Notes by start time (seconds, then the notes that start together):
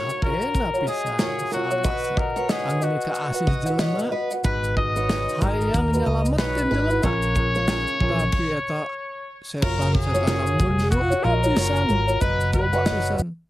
Already playing: F4 F#4 A#4 C#5
0.09 shaker
0.22 F4 F#4 A#4 C#5, kick
0.41 shaker
0.55 kick, shaker
0.73 F4 F#4 C#5, shaker
0.87 G#4 D#5, shaker
1.06 shaker
1.19 F4 F#4 A#4 C#5, snare, shaker
1.39 shaker
1.51 F4 F#4 A#4 C#5, shaker
1.71 F4 F#4 C#5, shaker
1.84 F#4 B4 D#5 F#5, kick, shaker
2.04 shaker
2.16 F#4 A#4 B4 D#5 F#5, kick
2.35 F#4 B4 C#5 F#5, shaker
2.49 F#4 G#4 B4 D#5 F#5, snare, shaker
2.69 shaker
2.81 F#4 B4 D#5 F#5, shaker
3.01 shaker
3.15 shaker
3.33 F#4 B4 F#5, shaker
3.47 D#5, kick
3.66 F#4 B4 F#5, shaker
3.79 F#4 B4 C#5 D#5 F#5, snare, shaker
3.99 shaker
4.11 F#4 B4 D#5 F#5
4.31 F#4 B4 F#5, shaker
4.44 G#1 D#4 F#4 G#4 B4, kick, shaker
4.64 shaker
4.76 D#4 F#4 G#4 B4 D#5, kick
4.96 D#4 F#4 B4 C#5, shaker
5.09 D#4 F#4 G#4 B4, snare, shaker
5.29 shaker
5.41 G#1 D#4 F#4 G#4 A#4, kick, shaker
5.61 shaker
5.74 D#2, kick, shaker
5.94 D#4 F#4 B4, shaker
6.06 C#2 D#5
6.26 shaker
6.38 B1 D#4 F#4 G#4 B4 C#5, snare, shaker
6.58 shaker
6.71 G#1 D#4 F#4 G#4 B4
6.90 D#4 F#4 B4, shaker
7.03 A#1 C#4 F4 G#4 A#4 C#5, kick, shaker
7.22 shaker
7.35 C#4 F4 G#4 A#4, kick, shaker
7.55 C#4 F4 A#4 C#5, shaker
7.68 C#4 F4 G#4 A#4, snare, shaker
7.87 shaker
8.00 A#1 C#4 F4 G#4 A#4, kick
8.19 shaker
8.32 kick, crash
9.62 F#1 F4 F#4 A#4 C#5, kick, crash
9.82 shaker
9.94 G#4, kick
10.14 F4 F#4 C#5, shaker
10.26 F4 F#4 A#4 C#5, snare, shaker
10.47 shaker
10.59 F1, kick, shaker
10.79 snare, shaker
10.90 F#4, kick, shaker
11.10 F4 F#4 C#5, shaker
11.23 A#1 F4 F#4 A#4 C#5 D#5
11.43 F4 F#4 C#5, shaker
11.56 F#1 F4 F#4 A#4 C#5, snare, shaker
11.76 shaker
11.88 G#1 F4 F#4 A#4 C#5, shaker
12.07 F4 F#4 C#5, shaker
12.20 F#1 F#4 B4 D#5 F#5, kick, shaker
12.40 shaker
12.53 B4, kick, shaker
12.73 F#4 B4 C#5 F#5, shaker
12.86 F#4 B4 D#5 F#5, snare, shaker
13.06 shaker
13.18 F#1, shaker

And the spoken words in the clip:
hatena pisan Isa Almasih. anu mika asih jelemak hayang nyalametkan jelemak tapi eta setan-setana meni loba pisan loba pisan